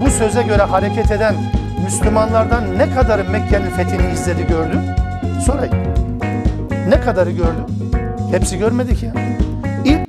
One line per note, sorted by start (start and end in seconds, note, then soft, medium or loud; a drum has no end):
0.00 1.99 G#4 medium
0.00 2.00 G#5 loud
0.04 0.24 G#1 loud
0.04 1.98 F#3 medium
0.04 1.99 A#3 medium
0.04 0.29 B3 medium
0.04 1.99 B3 medium
0.04 0.30 F#4 medium
0.04 2.00 G#4 medium
0.04 0.30 A#4 medium
0.04 kick loud
0.04 closed hi-hat medium
0.04 low conga medium
0.18 closed hi-hat soft
0.18 high conga medium
0.31 0.57 G#2 loud
0.31 muted clean electric guitar stroke soft
0.31 open hi-hat medium
0.31 muted conga soft
0.43 0.55 B3 medium
0.43 0.55 F#4 medium
0.43 0.55 A#4 medium
0.43 closed hi-hat soft
0.43 high conga medium
0.54 0.73 G#1 loud
0.54 kick loud
0.54 snare loud
0.54 muted conga soft
0.68 0.78 B3 medium
0.68 0.80 F#4 medium
0.68 0.80 A#4 medium
0.68 closed hi-hat medium
0.78 0.98 G#2 loud
0.78 0.95 B3 medium
0.78 0.92 F#4 medium
0.78 0.91 A#4 medium
0.78 open hi-hat medium
0.78 muted conga soft
0.78 low conga medium
0.92 muted clean electric guitar stroke medium
0.92 closed hi-hat medium
1.04 1.22 G#1 loud
1.04 muted clean electric guitar stroke soft
1.04 kick loud
1.04 closed hi-hat medium
1.04 muted conga soft
1.17 muted clean electric guitar stroke soft
1.17 closed hi-hat soft
1.28 1.47 G#2 medium
1.28 1.45 B3 medium
1.28 1.43 F#4 medium
1.28 1.42 A#4 loud
1.28 open hi-hat medium
1.28 muted conga soft
1.40 muted clean electric guitar stroke soft
1.40 closed hi-hat medium
1.40 high conga medium
1.52 1.71 G#1 loud
1.52 1.69 B3 medium
1.52 1.67 F#4 medium
1.52 1.66 A#4 medium
1.52 kick loud
1.52 snare loud
1.52 muted conga soft
1.65 muted clean electric guitar stroke soft
1.65 closed hi-hat medium
1.65 high conga medium
1.77 1.95 G#2 medium
1.77 muted clean electric guitar stroke soft
1.77 open hi-hat medium
1.77 muted conga soft
1.77 low conga medium
1.92 2.04 B3 medium
1.92 2.03 F#4 medium
1.92 2.03 A#4 medium
1.92 closed hi-hat soft
2.01 2.21 F#1 loud
2.01 3.95 F#3 medium
2.01 3.95 A#3 medium
2.01 3.96 C#4 medium
2.01 2.27 C#4 medium
2.01 5.19 F#4 medium
2.01 2.27 F#4 medium
2.01 3.96 A#4 medium
2.01 5.19 F#5 loud
2.01 kick loud
2.01 closed hi-hat medium
2.01 muted conga soft
2.01 low conga medium
2.05 2.27 A#4 loud
2.14 closed hi-hat soft
2.14 high conga medium
2.26 2.45 F#2 medium
2.26 open hi-hat medium
2.26 muted conga soft
2.38 2.51 C#4 medium
2.38 2.52 F#4 medium
2.38 2.52 A#4 medium
2.38 closed hi-hat soft
2.38 high conga medium
2.50 2.70 F#1 loud
2.50 muted clean electric guitar stroke soft
2.50 kick loud
2.50 snare loud
2.50 muted conga soft
2.65 2.76 C#4 medium
2.65 2.77 F#4 medium
2.65 2.76 A#4 medium
2.65 closed hi-hat soft
2.75 2.94 F#2 loud
2.75 2.93 C#4 medium
2.75 2.90 F#4 medium
2.75 2.89 A#4 medium
2.75 open hi-hat medium
2.75 low conga medium
2.91 muted clean electric guitar stroke soft
2.91 closed hi-hat soft
3.01 3.19 F#1 loud
3.01 muted clean electric guitar stroke soft
3.01 kick loud
3.01 closed hi-hat medium
3.01 muted conga soft
3.14 3.24 C#4 medium
3.14 3.25 F#4 medium
3.14 3.26 A#4 medium
3.14 closed hi-hat soft
3.26 3.44 F#2 medium
3.26 3.38 C#4 medium
3.26 3.38 F#4 medium
3.26 3.37 A#4 medium
3.26 open hi-hat medium
3.38 muted clean electric guitar stroke medium
3.38 closed hi-hat medium
3.38 high conga medium
3.50 3.68 F#1 loud
3.50 3.65 C#4 medium
3.50 3.63 F#4 medium
3.50 3.62 A#4 medium
3.50 kick loud
3.50 snare loud
3.50 muted conga soft
3.62 muted clean electric guitar stroke soft
3.62 closed hi-hat soft
3.62 high conga medium
3.74 3.93 F#2 medium
3.74 muted clean electric guitar stroke soft
3.74 open hi-hat medium
3.74 muted conga soft
3.74 low conga medium
3.87 3.98 C#4 medium
3.87 3.98 F#4 medium
3.87 3.99 A#4 medium
3.87 closed hi-hat soft
3.97 4.17 F#1 loud
3.97 5.67 F#3 medium
3.97 5.67 A#3 medium
3.97 5.68 C#4 medium
3.97 4.22 C#4 medium
3.97 4.23 F#4 medium
3.97 5.68 A#4 medium
3.97 4.23 A#4 medium
3.97 kick loud
3.97 closed hi-hat medium
3.97 muted conga soft
3.97 low conga medium
4.12 closed hi-hat soft
4.12 high conga medium
4.25 4.42 F#2 medium
4.25 open hi-hat medium
4.37 4.48 C#4 medium
4.37 4.48 F#4 medium
4.37 4.48 A#4 medium
4.37 closed hi-hat medium
4.37 high conga medium
4.49 4.66 F#1 loud
4.49 kick loud
4.49 snare loud
4.49 muted conga soft
4.62 4.72 C#4 soft
4.62 4.73 F#4 medium
4.62 4.73 A#4 medium
4.62 closed hi-hat medium
4.73 4.91 F#2 loud
4.73 4.89 C#4 medium
4.73 4.87 F#4 medium
4.73 4.86 A#4 medium
4.73 open hi-hat medium
4.73 low conga medium
4.86 muted clean electric guitar stroke medium
4.86 closed hi-hat medium
4.97 5.15 F#1 loud
4.97 muted clean electric guitar stroke soft
4.97 kick loud
4.97 closed hi-hat medium
4.97 muted conga soft
5.11 muted clean electric guitar stroke soft
5.11 closed hi-hat medium
5.22 5.40 F#2 medium
5.22 5.43 C#4 medium
5.22 5.95 F4 medium
5.22 5.35 F#4 medium
5.22 5.34 A#4 medium
5.22 5.95 F5 medium
5.22 open hi-hat medium
5.22 muted conga soft
5.34 muted clean electric guitar stroke soft
5.34 closed hi-hat medium
5.34 high conga medium
5.47 5.64 F#1 loud
5.47 5.62 C#4 medium
5.47 5.61 F#4 medium
5.47 5.60 A#4 medium
5.47 kick loud
5.47 high tom medium
5.47 muted conga soft
5.60 muted clean electric guitar stroke soft
5.60 high conga medium
5.71 5.89 F#2 medium
5.71 5.96 F#3 soft
5.71 5.96 A#3 soft
5.71 5.96 C#4 soft
5.71 5.97 A#4 medium
5.71 muted clean electric guitar stroke soft
5.71 mid tom medium
5.71 muted conga soft
5.71 low conga loud
5.85 5.96 C#4 soft
5.85 5.96 F#4 medium
5.85 5.96 A#4 medium
5.85 floor tom loud
5.96 6.13 G#1 loud
5.96 6.19 B3 medium
5.96 6.20 F#4 medium
5.96 6.20 A#4 medium
5.96 kick loud
5.96 closed hi-hat medium
5.96 low conga medium
6.08 high conga medium
6.20 6.39 G#2 loud
6.20 6.54 A#3 medium
6.20 6.54 B3 soft
6.20 6.68 D#4 medium
6.20 6.54 F#4 medium
6.20 muted clean electric guitar stroke soft
6.20 open hi-hat medium
6.20 muted conga soft
6.33 6.45 B3 medium
6.33 6.45 F#4 medium
6.33 6.45 A#4 medium
6.33 high conga medium
6.45 6.62 G#1 loud
6.45 muted clean electric guitar stroke soft
6.45 kick loud
6.45 snare loud
6.45 closed hi-hat medium
6.45 muted conga soft
6.59 6.68 B3 medium
6.59 6.70 F#4 medium
6.59 6.69 A#4 medium
6.70 6.88 G#2 medium
6.70 6.85 B3 medium
6.70 6.96 C#4 medium
6.70 6.83 F#4 medium
6.70 6.82 A#4 loud
6.70 open hi-hat medium
6.70 muted conga soft
6.70 low conga medium
6.83 muted clean electric guitar stroke soft
6.95 7.12 G#1 loud
6.95 7.18 B3 medium
6.95 muted clean electric guitar stroke soft
6.95 kick loud
6.95 closed hi-hat medium
7.08 muted clean electric guitar stroke soft
7.19 7.36 G#2 medium
7.19 7.40 B3 medium
7.19 7.33 F#4 medium
7.19 7.31 A#4 medium
7.19 open hi-hat medium
7.19 muted conga soft
7.33 muted clean electric guitar stroke soft
7.33 high conga medium
7.43 7.61 G#1 loud
7.43 7.66 A#3 soft
7.43 7.59 B3 medium
7.43 7.66 B3 soft
7.43 7.66 F#4 medium
7.43 7.57 F#4 medium
7.43 7.56 A#4 medium
7.43 kick loud
7.43 snare medium
7.43 closed hi-hat medium
7.57 muted clean electric guitar stroke soft
7.57 high conga medium
7.68 7.86 G#2 medium
7.68 muted clean electric guitar stroke soft
7.68 open hi-hat medium
7.68 low conga medium
7.81 7.92 B3 medium
7.81 7.92 F#4 medium
7.81 7.92 A#4 medium
7.92 8.10 G#1 loud
7.92 8.63 A#3 medium
7.92 8.63 B3 soft
7.92 8.16 B3 medium
7.92 8.16 F#4 medium
7.92 8.64 F#4 medium
7.92 8.16 A#4 loud
7.92 kick loud
7.92 closed hi-hat medium
7.92 low conga medium
8.05 high conga medium
8.17 8.43 G#2 medium
8.17 muted clean electric guitar stroke soft
8.17 open hi-hat medium
8.17 muted conga soft
8.30 8.40 B3 soft
8.30 8.40 F#4 medium
8.30 8.41 A#4 medium
8.30 high conga medium
8.41 8.59 G#1 medium
8.41 muted clean electric guitar stroke soft
8.41 kick loud
8.41 snare loud
8.41 closed hi-hat medium
8.41 muted conga soft
8.55 8.65 B3 soft
8.55 8.65 F#4 medium
8.55 8.66 A#4 medium
8.66 8.84 G#2 medium
8.66 8.82 B3 medium
8.66 8.78 F#4 loud
8.66 8.77 A#4 loud
8.66 open hi-hat medium
8.66 muted conga soft
8.66 low conga medium
8.78 muted clean electric guitar stroke soft
8.90 9.08 G#1 medium
8.90 muted clean electric guitar stroke soft
8.90 kick loud
8.90 closed hi-hat medium
9.03 muted clean electric guitar stroke soft
9.14 9.33 G#2 medium
9.14 9.38 A#3 soft
9.14 9.30 B3 medium
9.14 9.38 B3 soft
9.14 9.66 D#4 medium
9.14 9.27 F#4 medium
9.14 9.38 F#4 soft
9.14 9.26 A#4 medium
9.14 open hi-hat medium
9.14 muted conga soft
9.28 muted clean electric guitar stroke soft
9.28 high conga medium
9.39 9.57 G#1 loud
9.39 9.55 B3 medium
9.39 9.53 F#4 medium
9.39 9.52 A#4 medium
9.39 kick loud
9.39 snare medium
9.39 closed hi-hat medium
9.39 muted conga soft
9.52 muted clean electric guitar stroke soft
9.52 high conga medium
9.63 9.82 G#2 medium
9.63 9.87 C#4 medium
9.63 muted clean electric guitar stroke soft
9.63 open hi-hat medium
9.63 low conga medium
9.78 9.89 B3 medium
9.78 9.89 F#4 soft
9.78 9.88 A#4 medium
9.88 10.05 F#1 loud
9.88 10.05 A#3 soft
9.88 10.05 C#4 soft
9.88 10.05 C#4 medium
9.88 10.05 F#4 loud
9.88 10.05 F#4 medium
9.88 10.05 A#4 medium
9.88 kick loud
9.88 closed hi-hat medium
9.88 muted conga soft
9.88 low conga medium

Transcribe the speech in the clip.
bu söze göre hareket eden Müslümanlardan ne kadarı Mekke'nin fethini izledi gördü? Sorayım. Ne kadarı gördü? Hepsi görmedik ya. İlk